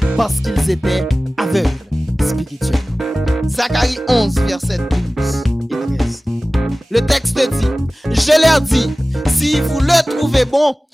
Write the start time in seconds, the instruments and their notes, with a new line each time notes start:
0.02 fingered electric bass C2, clean electric guitar D#4 A#4 C5, kick, crash
0.17 muted clean electric guitar stroke, snare, closed hi-hat
0.28 fingered electric bass C2, muted clean electric guitar stroke, open hi-hat
0.44 clean electric guitar D#4 A#4 C5, closed hi-hat
0.56 fingered electric bass D#2, kick, snare, closed hi-hat
0.71 muted clean electric guitar stroke, closed hi-hat
0.83 fingered electric bass C2, clean electric guitar D#4 A#4 C5, open hi-hat
0.99 clean electric guitar D#4 D#5, closed hi-hat
1.11 fingered electric bass C3, muted clean electric guitar stroke, kick, closed hi-hat
1.26 muted clean electric guitar stroke, closed hi-hat
1.38 clean electric guitar D#4 A#4 C5, open hi-hat
1.53 fingered electric bass A#2, muted clean electric guitar stroke, closed hi-hat
1.65 fingered electric bass C3, muted clean electric guitar stroke, kick, snare, closed hi-hat
1.80 muted clean electric guitar stroke, closed hi-hat
1.92 fingered electric bass D#2, open hi-hat
2.07 fingered electric bass B1, muted clean electric guitar stroke, closed hi-hat
2.19 fingered electric bass C2, clean electric guitar D#4 A#4 C5, kick, closed hi-hat
2.34 muted clean electric guitar stroke, closed hi-hat
2.46 muted clean electric guitar stroke, open hi-hat
2.61 fingered electric bass C2, clean electric guitar D#4 A#4 C5, closed hi-hat
2.73 muted clean electric guitar stroke, kick, snare, closed hi-hat
2.87 fingered electric bass A#1, muted clean electric guitar stroke, closed hi-hat
3.00 clean electric guitar D#4 A#4 C5, open hi-hat
3.14 fingered electric bass G1, clean electric guitar D#4 A#4 D#5, closed hi-hat
3.26 clean electric guitar D#4 A#4 C5, kick, closed hi-hat
3.42 fingered electric bass C2, muted clean electric guitar stroke, closed hi-hat
3.54 muted clean electric guitar stroke, open hi-hat
3.70 fingered electric bass A#1, clean electric guitar D#4 A#4 D#5, closed hi-hat
3.82 muted clean electric guitar stroke, kick, snare, closed hi-hat
3.96 clean electric guitar D#4 A#4 C5, closed hi-hat
4.09 fingered electric bass A#1, clean electric guitar C#4 G#4 C5, open hi-hat
4.24 muted clean electric guitar stroke, closed hi-hat
4.36 clean electric guitar C#4 G#4 C5, kick, closed hi-hat
4.51 muted clean electric guitar stroke, closed hi-hat
4.63 fingered electric bass A#1, muted clean electric guitar stroke, open hi-hat
4.78 clean electric guitar C#4 G#4 C5, closed hi-hat
4.90 fingered electric bass A#1, muted clean electric guitar stroke, kick, snare, closed hi-hat
5.05 muted clean electric guitar stroke, closed hi-hat
5.17 fingered electric bass C#2, clean electric guitar C#4 G#4 C5, open hi-hat
5.33 clean electric guitar C#4 G#4 C#5, closed hi-hat
5.45 fingered electric bass A#2, muted clean electric guitar stroke, kick, closed hi-hat
5.60 muted clean electric guitar stroke, closed hi-hat
5.71 clean electric guitar C#4 G#4 C5, open hi-hat
5.87 fingered electric bass A#1, muted clean electric guitar stroke, closed hi-hat
5.99 fingered electric bass A#2, muted clean electric guitar stroke, kick, snare, closed hi-hat
6.14 muted clean electric guitar stroke, closed hi-hat
6.27 fingered electric bass A#2, open hi-hat
6.42 fingered electric bass A1, muted clean electric guitar stroke, closed hi-hat
6.54 fingered electric bass A#1, clean electric guitar C#4 G#4 C5, kick, closed hi-hat
6.69 muted clean electric guitar stroke, snare, closed hi-hat
6.81 muted clean electric guitar stroke, open hi-hat
6.96 fingered electric bass A#1, clean electric guitar C#4 G#4 C5, closed hi-hat
7.09 muted clean electric guitar stroke, kick, snare, closed hi-hat
7.24 fingered electric bass A#1, muted clean electric guitar stroke, closed hi-hat
7.35 clean electric guitar C#4 G#4 C5, open hi-hat
7.51 fingered electric bass G#1, clean electric guitar C#4 G#4 C#5, closed hi-hat
7.62 clean electric guitar C#4 G#4 C5, kick, closed hi-hat
7.78 fingered electric bass F1, muted clean electric guitar stroke, closed hi-hat
7.89 muted clean electric guitar stroke, open hi-hat
8.04 fingered electric bass A#1, clean electric guitar C#4 G#4 C#5, closed hi-hat
8.16 muted clean electric guitar stroke, kick, snare, closed hi-hat
8.31 clean electric guitar C#4 G#4 C5, closed hi-hat
8.43 fingered electric bass B1, clean electric guitar C#4 G#4 C5, open hi-hat
8.59 muted clean electric guitar stroke, closed hi-hat
8.71 fingered electric bass C2, clean electric guitar D#4 A#4 C5, kick, closed hi-hat
8.86 muted clean electric guitar stroke, snare, closed hi-hat
8.98 fingered electric bass C2, muted clean electric guitar stroke, open hi-hat
9.13 clean electric guitar D#4 A#4 C5, closed hi-hat
9.25 fingered electric bass D#2, kick, snare, closed hi-hat
9.40 muted clean electric guitar stroke, closed hi-hat
9.52 fingered electric bass C2, clean electric guitar D#4 A#4 C5, open hi-hat
9.68 clean electric guitar D#4 A#4 D#5, closed hi-hat
9.80 fingered electric bass C3, muted clean electric guitar stroke, kick, closed hi-hat
9.95 muted clean electric guitar stroke, closed hi-hat
10.07 clean electric guitar D#4 A#4 C5, open hi-hat
10.22 fingered electric bass A#2, muted clean electric guitar stroke, closed hi-hat
10.34 fingered electric bass C3, muted clean electric guitar stroke, kick, snare, closed hi-hat
10.49 closed hi-hat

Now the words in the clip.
Parce qu'ils étaient aveugles spirituellement. Zacharie 11, verset 12 et 13. Le texte dit, je leur dis, si vous le trouvez bon,